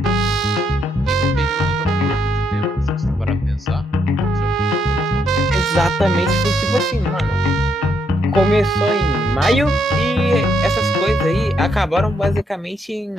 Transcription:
X:1
M:4/4
L:1/16
Q:"Swing 16ths" 1/4=116
K:Abmix
V:1 name="Trumpet"
A6 z2 c2 B4 A2- | A6 z8 z2 | A8 c2 B4 B2 | c d3 c2 B8 z2 |
A2 A6 e2 d4 d2- | d8- d2 z6 |]
V:2 name="Clean electric guitar" clef=bass
G,2 z2 F,2 E,2 z D,2 z E,2 E, D, | z4 F,2 E,2 z D,2 z E,2 E, D, | G,2 z2 F,2 E,2 z D,2 z E,2 E, z | G,2 z2 F,2 E,2 z D,2 z E,2 E, D, |
G,2 z2 F,2 E,2 z D,2 z E,2 E, D, | G,2 z2 F,2 E,2 z D,2 z E,2 E, z |]
V:3 name="Fingered electric bass" clef=bass
A,,,3 A,, z D,, z D,, G,,,2 D,, z G,,, z G,,2 | A,,,3 A,, z D,, z D,, G,,,2 D,, z G,,, z G,,2 | A,,,3 A,, z D,, z D,, G,,,2 D,, z G,,, z G,,2 | A,,,3 A,, z D,, z A,,, G,,,2 D,, z G,,, z G,,2 |
A,,,3 A,, z D,, z A,,, G,,,2 D,, z G,,, z G,,2 | A,,,3 A,, z D,, z D,, G,,,2 D,, z G,,, z G,,,2 |]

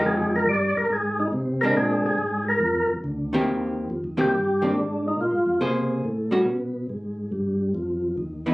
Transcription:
X:1
M:4/4
L:1/8
Q:"Swing" 1/4=140
K:Eb
V:1 name="Tonewheel organ"
A B d B A E z B | A A2 B2 z3 | z3 G2 D2 E | F2 z6 |
z8 |]
V:2 name="Hollow-body jazz guitar"
[F,A,EG]2 z4 z [A,CD]- | [A,CD]2 z4 z [E,B,CG]- | [E,B,CG]2 z [E,B,CG] z [E,B,CG] z2 | z2 [B,Ac]2 z [G,^C^F] z2 |
z6 z [_F,_CE] |]
V:3 name="Tonewheel organ" clef=bass
F,,2 G,, G,, A,,2 C,2 | B,, B,, A,,2 F,, F,, D,,2 | E,,2 (3F,, E,, C,, G,,2 A,,2 | (3B,, A,, F,, C,2 =A,,2 =B,,2 |
A,,2 G,,2 F,,2 E,,2 |]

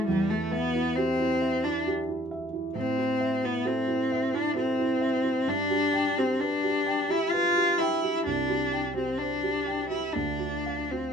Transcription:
X:1
M:3/4
L:1/16
Q:1/4=66
K:Ephr
V:1 name="Grand piano"
E,, E e E G E e E G E e E | [K:Am] A,, E e E A E e E A E e E | G,, G g G B G g G B G g G | C,, G g G c G g G D,, F f F |]
V:2 name="Cello"
G, A, B,2 C3 D z4 | [K:Am] C3 B, C3 D C4 | D3 C D3 E F2 E2 | D3 C D3 E D3 C |]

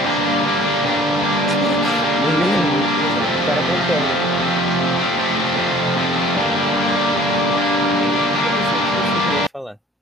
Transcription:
X:1
M:4/4
L:1/16
Q:1/4=76
K:Gdor
V:1 name="Distorted electric guitar"
[G,,D,G,B,D] [G,B,D] [D,G,B,D] [G,B,D] [G,,D,G,B,D]2 [D,G,B,D]3 [G,B,D] [D,G,B,D] [G,B,D] [G,,D,G,B,D]2 [D,G,B,D] [G,B,D] | [F,,C,F,A,C] [F,A,C] [C,F,A,C] [F,A,C] [F,,C,F,A,C]2 [C,F,A,C]3 [F,A,C] [C,F,A,C] [F,A,C] [F,,C,F,A,C]2 [C,F,A,C] [F,A,C] | [G,,D,G,B,D] [G,B,D] [D,G,B,D] [G,B,D] [G,,D,G,B,D]2 [D,G,B,D]3 [G,B,D] [D,G,B,D] [G,B,D] [G,,D,G,B,D]2 [D,G,B,D] [G,B,D] |]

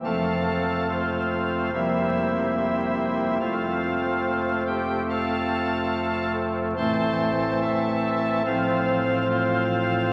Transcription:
X:1
M:4/4
L:1/8
Q:1/4=72
K:F
V:1 name="Pipe organ"
[Afa]2 [Fcf]2 [Ece]2 [Ece]2 | [Fcf]3 [Gg] [Afa]3 z | [cac']2 [Aea]2 [Fcf]2 [Fcf]2 |]
V:2 name="Pipe organ" clef=bass
[F,,,F,,F,A,C]4 [F,,,F,,G,B,C]4 | [F,,,F,,F,A,C]8 | [A,,,A,,E,A,C]4 [A,,,A,,F,C]4 |]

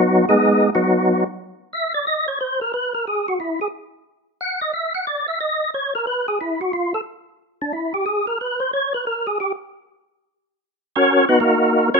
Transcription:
X:1
M:4/4
L:1/8
Q:"Swing" 1/4=180
K:G#m
V:1 name="Tonewheel organ"
[F,B,DF] [G,B,DG]3 [F,B,DF]3 z | z2 e =d ^d c ^B A | B A G F E G z2 | z2 f d e f =d e |
d2 c A B G E F | ^E =A z3 =D =E =G | G A B ^B c =B A G | =G z6 z |
z [CFAc]2 [B,DFB] [A,DFA]3 [CFAc] |]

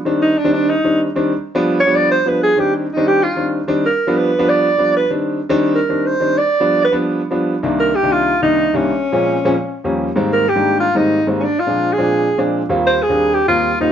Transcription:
X:1
M:4/4
L:1/16
Q:1/4=190
K:Cm
V:1 name="Alto saxophone"
z2 E2 D2 D2 E4 z4 | z6 _d2 =d2 c2 =B2 A2 | G2 C2 E2 G2 F4 z4 | B4 =B4 d6 B2 |
z8 B4 c4 | d6 =B2 z8 | z2 B2 G2 F4 E4 _D2- | _D12- D2 z2 |
z2 B2 G4 F2 E4 z3/2 _D/2 | D2 F4 A8 z2 | z2 c2 A4 G2 F4 E2 |]
V:2 name="Grand piano" clef=bass
[E,G,CD]4 z [E,G,CD]3 z2 [E,G,CD]3 z [E,G,CD]2 | z3 [F,G,=B,D]3 z [F,G,B,D]3 z2 [F,G,B,D]3 z | [E,G,CD]4 z [E,G,CD]3 z2 [E,G,CD]3 z [E,G,CD]2 | z3 [F,G,=B,D]3 z [F,G,B,D]3 z2 [F,G,B,D]3 z |
[E,G,CD]4 z [E,G,CD]3 z2 [E,G,CD]3 z [E,G,CD]2 | z3 [F,G,=B,D]3 z [F,G,B,D]3 z2 [F,G,B,D]3 z | [C,,E,G,B,D]4 z [C,,E,G,B,D]3 z2 [C,,E,G,B,D]3 z [C,,E,G,B,D]2 | z3 [B,,F,A,C_D]3 z [B,,F,A,CD] z4 [E,,F,G,B,D]3 z |
[A,,E,G,B,C]4 z [A,,E,G,B,D]3 z2 [A,,E,G,B,C]3 z [A,,E,G,B,C]2 | z3 [B,,F,A,CD]3 z [B,,F,A,CD]3 z2 [B,,F,A,CD]3 z | [E,,G,B,CF]4 z [E,,G,B,CD]3 z2 [E,,G,B,CF]3 z [E,,G,B,CF]2 |]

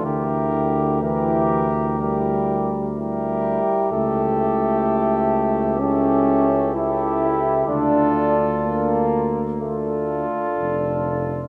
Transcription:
X:1
M:4/4
L:1/8
Q:1/4=63
K:Dm
V:1 name="Cornet"
B2 B2 B z B2 | A4 A2 A2 | A3 z A4 |]
V:2 name="Flugelhorn"
G2 G2 G z G2 | G4 G2 G2 | F3 z F4 |]
V:3 name="Euphonium"
E2 E2 E z E2 | E4 E2 E2 | D3 z D4 |]
V:4 name="Trombone"
D,2 E, z G,2 G,2 | A,4 ^C2 E2 | D z B,2 A,2 z2 |]
V:5 name="Tuba" clef=bass
D,,6- D,, z | ^C,,8 | D,,4- D,, z F,,,2 |]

